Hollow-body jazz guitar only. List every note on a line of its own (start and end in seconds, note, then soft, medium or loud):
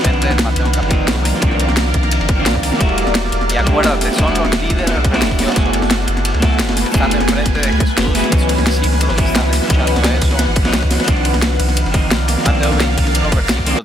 0.02 0.87 D#3 medium
0.02 0.88 F3 medium
0.02 0.89 C4 medium
0.07 0.90 D4 medium
0.88 1.39 D#3 medium
0.88 1.40 F3 medium
0.88 1.41 C4 medium
0.93 1.42 D#4 medium
1.40 2.25 D#3 medium
1.40 2.26 F3 medium
1.40 2.27 C4 medium
1.45 2.28 D4 loud
2.35 2.77 D#3 medium
2.35 2.78 F3 medium
2.35 2.79 C4 medium
2.40 2.79 D4 medium
2.78 3.63 G3 medium
2.78 3.64 A3 medium
2.78 3.65 E4 medium
2.83 3.66 F#4 medium
3.64 4.15 G3 medium
3.64 4.16 A3 medium
3.64 4.16 D4 medium
3.64 4.17 E4 medium
3.69 4.18 G4 medium
4.16 5.01 G3 medium
4.16 5.02 A3 medium
4.16 5.03 D4 medium
4.16 5.03 E4 medium
4.21 5.04 F#4 loud
5.11 5.53 G3 medium
5.11 5.52 A3 medium
5.11 5.54 D4 medium
5.11 5.55 E4 medium
5.16 5.56 F#4 medium
5.54 6.39 A3 medium
5.54 6.40 B3 medium
5.54 6.40 E4 medium
5.54 6.41 F#4 medium
5.59 6.42 G#4 medium
6.40 6.90 A3 medium
6.40 6.92 B3 medium
6.40 6.92 E4 medium
6.40 6.93 F#4 medium
6.45 6.93 A4 medium
6.92 7.77 A3 medium
6.92 7.78 B3 medium
6.92 7.78 E4 medium
6.92 7.79 F#4 medium
6.97 7.80 G#4 loud
8.14 8.30 A3 medium
8.14 8.30 B3 medium
8.14 8.30 E4 medium
8.14 8.30 F#4 medium
8.14 8.31 G#4 medium
8.29 9.15 E3 medium
8.29 9.15 F#3 medium
8.29 9.16 B3 medium
8.29 9.17 C#4 medium
8.35 9.18 D#4 medium
9.16 9.66 E3 medium
9.16 9.67 F#3 medium
9.16 9.68 B3 medium
9.16 9.69 C#4 medium
9.21 9.69 E4 medium
9.67 10.53 E3 medium
9.67 10.54 F#3 medium
9.67 10.55 C#4 medium
9.73 10.56 D#4 loud
10.63 11.05 E3 medium
10.63 11.05 F#3 medium
10.63 11.07 C#4 medium
10.68 11.07 D#4 medium
11.05 11.90 D#3 medium
11.05 11.91 F3 medium
11.05 11.93 C4 medium
11.10 11.93 D4 medium
11.92 12.42 D#3 medium
11.92 12.43 F3 medium
11.92 12.45 C4 medium
11.97 12.45 D#4 medium
12.43 13.29 D#3 medium
12.43 13.29 F3 medium
12.43 13.31 C4 medium
12.48 13.31 D4 loud
13.65 13.79 D#3 medium
13.65 13.79 F3 medium
13.65 13.79 A#3 medium
13.65 13.79 C4 medium
13.65 13.79 D4 medium